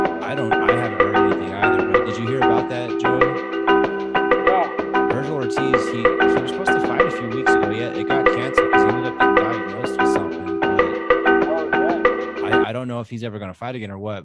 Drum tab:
SH |xxxxxxxxxxxxxxxx|xxxxxxxxxxxxxxxx|xxxxxxxxxxxxxxxx|xxxxxxxxxxxxxxxx|
SD |----r-r-----r---|----r------rr---|----r-r-----r---|----r-r----r----|
BD |o--o----o-o-----|o--o----o-o---o-|o--o----o-o-----|o--o----o-------|

SH |xxxxxxxxxxxxxxxx|
SD |----r-r-----r---|
BD |o--o----o-o-----|